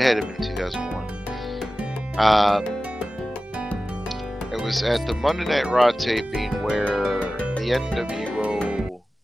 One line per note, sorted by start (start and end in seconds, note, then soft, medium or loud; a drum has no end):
0.00 0.33 D2 medium
0.00 0.20 D3 medium
0.00 0.21 A3 medium
0.00 0.21 C4 medium
0.00 0.21 F#4 medium
0.04 high bongo soft
0.04 high conga soft
0.21 0.38 D3 soft
0.21 0.38 A3 medium
0.21 0.38 C4 medium
0.21 0.37 F#4 medium
0.21 0.55 C5 medium
0.21 high bongo medium
0.21 high conga medium
0.38 0.71 G1 medium
0.38 0.56 A3 medium
0.38 0.56 C4 medium
0.38 0.55 F#4 medium
0.38 high bongo soft
0.38 high conga soft
0.56 0.73 G4 medium
0.56 muted steel-string acoustic guitar stroke medium
0.56 high bongo medium
0.56 high conga soft
0.73 0.90 F#1 medium
0.73 0.89 D3 medium
0.73 0.90 G3 medium
0.73 1.08 B3 medium
0.73 0.90 B3 medium
0.73 0.90 G4 medium
0.73 high conga soft
0.91 1.73 G1 medium
0.91 1.25 D3 soft
0.91 1.26 G3 soft
0.91 1.26 B3 soft
0.91 1.26 G4 medium
0.91 high bongo soft
0.91 low bongo medium
0.91 high conga medium
1.09 1.26 G4 medium
1.09 high bongo soft
1.09 high conga medium
1.26 1.60 B2 medium
1.26 1.59 D3 medium
1.26 1.60 G3 medium
1.26 1.60 B3 medium
1.26 1.61 G4 medium
1.26 high bongo medium
1.26 high conga soft
1.44 high bongo soft
1.44 high conga soft
1.60 1.78 D3 soft
1.60 1.78 G3 soft
1.60 1.78 B3 medium
1.60 1.78 G4 medium
1.60 1.77 G4 medium
1.60 high bongo medium
1.60 high conga medium
1.78 2.27 C2 medium
1.78 1.96 D3 medium
1.78 1.95 G3 medium
1.78 1.96 B3 medium
1.78 2.13 C4 medium
1.78 1.95 G4 medium
1.78 high bongo soft
1.78 high conga soft
1.96 muted steel-string acoustic guitar stroke medium
1.96 high bongo medium
1.96 high conga soft
2.13 2.30 E3 medium
2.13 2.30 G3 medium
2.13 2.31 D4 medium
2.13 2.30 E4 medium
2.13 2.48 E4 medium
2.13 high conga soft
2.31 3.13 D2 medium
2.31 2.65 E3 soft
2.31 2.66 G3 medium
2.31 2.66 D4 soft
2.31 2.66 E4 medium
2.31 high bongo soft
2.31 low bongo medium
2.31 high conga soft
2.49 2.83 C5 medium
2.49 high bongo soft
2.49 high conga medium
2.66 3.00 D3 medium
2.66 3.00 A3 medium
2.66 3.01 C4 medium
2.66 3.01 F#4 medium
2.66 high bongo medium
2.66 high conga soft
2.84 3.01 F#4 medium
2.84 high bongo soft
2.84 high conga soft
3.01 3.18 D3 soft
3.01 3.18 A3 soft
3.01 3.18 C4 medium
3.01 3.17 F#4 medium
3.01 3.35 C5 medium
3.01 high bongo medium
3.01 high conga medium
3.18 3.51 G1 medium
3.18 3.36 A3 medium
3.18 3.36 C4 medium
3.18 3.35 F#4 medium
3.18 high bongo soft
3.18 high conga soft
3.36 3.53 G4 medium
3.36 muted steel-string acoustic guitar stroke medium
3.36 high bongo medium
3.36 high conga soft
3.53 3.70 F#1 medium
3.53 3.70 D3 medium
3.53 3.70 G3 medium
3.53 3.70 B3 medium
3.53 3.88 B3 medium
3.53 3.70 G4 medium
3.53 high conga soft
3.71 4.53 G1 medium
3.71 4.05 D3 medium
3.71 4.06 G3 soft
3.71 4.06 B3 soft
3.71 4.06 G4 medium
3.71 high bongo soft
3.71 low bongo medium
3.71 high conga medium
3.89 4.06 G4 medium
3.89 high bongo soft
3.89 high conga medium
4.06 4.40 B2 medium
4.06 4.40 D3 medium
4.06 4.40 G3 medium
4.06 4.40 B3 medium
4.06 4.41 B3 medium
4.06 4.41 G4 medium
4.06 high bongo medium
4.06 high conga soft
4.24 high bongo soft
4.24 high conga soft
4.41 4.58 D3 medium
4.41 4.58 G3 soft
4.41 4.58 B3 soft
4.41 4.58 G4 medium
4.41 4.57 G4 medium
4.41 high bongo medium
4.41 high conga medium
4.58 5.07 C2 medium
4.58 4.76 D3 medium
4.58 4.75 G3 medium
4.58 4.76 B3 medium
4.58 4.93 C4 medium
4.58 4.75 G4 medium
4.58 high bongo soft
4.58 high conga soft
4.76 muted steel-string acoustic guitar stroke medium
4.76 high bongo medium
4.76 high conga soft
4.94 5.09 E3 medium
4.94 5.10 G3 medium
4.94 5.11 D4 medium
4.94 5.11 E4 medium
4.94 5.28 E4 medium
4.94 high conga soft
5.11 5.93 D2 medium
5.11 5.45 E3 medium
5.11 5.46 G3 medium
5.11 5.46 D4 medium
5.11 5.46 E4 medium
5.11 high bongo soft
5.11 low bongo medium
5.11 high conga soft
5.29 5.63 C5 medium
5.29 high bongo soft
5.29 high conga medium
5.46 5.79 D3 medium
5.46 5.80 A3 medium
5.46 5.81 C4 medium
5.46 5.81 F#4 medium
5.46 high bongo medium
5.46 high conga medium
5.64 5.81 F#4 medium
5.64 high bongo soft
5.64 high conga medium
5.80 5.98 D3 soft
5.80 5.98 A3 medium
5.80 5.98 C4 medium
5.80 5.97 F#4 soft
5.80 6.16 C5 medium
5.80 high bongo medium
5.98 6.31 G1 medium
5.98 6.16 A3 medium
5.98 6.16 C4 medium
5.98 6.15 F#4 medium
5.98 high bongo soft
5.98 low conga medium
6.16 6.34 G4 medium
6.16 muted steel-string acoustic guitar stroke medium
6.16 high bongo medium
6.16 low conga medium
6.34 6.50 F#1 medium
6.34 6.50 D3 medium
6.34 6.50 G3 medium
6.34 6.51 B3 medium
6.34 6.68 B3 medium
6.34 6.51 G4 medium
6.34 high bongo medium
6.34 low conga medium
6.51 7.33 G1 medium
6.51 6.86 D3 medium
6.51 6.86 G3 soft
6.51 6.68 G3 medium
6.51 6.86 B3 medium
6.51 6.86 G4 medium
6.51 6.70 B4 medium
6.51 low bongo medium
6.51 low conga medium
6.69 7.02 B3 medium
6.69 6.86 G4 medium
6.69 7.04 D5 medium
6.69 low bongo medium
6.69 low conga medium
6.86 7.21 B2 medium
6.86 7.20 D3 medium
6.86 7.20 G3 medium
6.86 7.21 B3 medium
6.86 7.21 G4 medium
6.86 cowbell loud
6.86 high conga soft
7.04 7.37 B3 medium
7.04 7.40 D5 loud
7.04 high conga soft
7.21 7.55 D3 medium
7.21 7.56 G3 soft
7.21 7.56 B3 medium
7.21 7.39 D4 medium
7.21 7.56 G4 medium
7.21 cowbell medium
7.21 high conga loud
7.39 7.88 C2 medium
7.39 7.58 G3 medium
7.39 7.57 B4 medium
7.39 7.73 C5 medium
7.39 cowbell medium
7.39 high conga soft
7.56 7.91 E3 medium
7.56 7.92 A4 loud
7.56 muted steel-string acoustic guitar stroke medium
7.56 cowbell loud
7.56 high conga soft
7.74 8.08 E4 medium
7.74 high conga soft
7.91 8.73 D2 medium
7.91 8.08 E3 soft
7.91 8.00 E3 medium
7.91 8.08 G3 medium
7.91 8.08 D4 medium
7.91 8.07 E4 medium
7.91 7.97 G4 medium
7.91 cowbell medium
7.91 high conga medium
8.08 8.25 E3 medium
8.08 8.89 F#3 medium
8.08 8.26 G3 medium
8.08 8.43 C4 loud
8.08 8.26 D4 medium
8.08 8.25 E4 medium
8.08 8.89 A4 medium
8.08 high conga medium
8.25 8.60 D3 medium
8.25 8.60 A3 medium
8.25 8.61 C4 medium
8.25 8.61 F#4 medium
8.25 cowbell loud
8.25 high conga soft
8.44 8.61 A4 medium
8.44 high conga soft
8.61 8.89 D3 medium
8.61 8.89 A3 medium
8.61 8.78 C4 medium
8.61 8.89 C4 medium
8.61 8.89 F#4 medium
8.61 cowbell medium
8.61 high conga loud
8.78 8.89 G1 loud
8.78 high conga soft
8.78 low conga medium